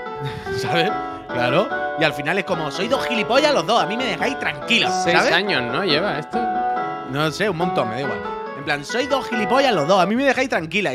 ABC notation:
X:1
M:3/4
L:1/16
Q:1/4=71
K:Amix
V:1 name="Harpsichord"
A2 G F E2 D E F4 | ^G2 A6 D4- | D4 E2 F2 E4 | [K:F#m] F c B A c2 B A B2 c d |]
V:2 name="Harpsichord" clef=bass
B,,4 C,2 E,2 D,4 | C, E, D, C, E,2 D, C, D,2 E, F, | E,2 D, C, B,,2 A,, B,, C,4 | [K:F#m] F,2 G,6 B,,4 |]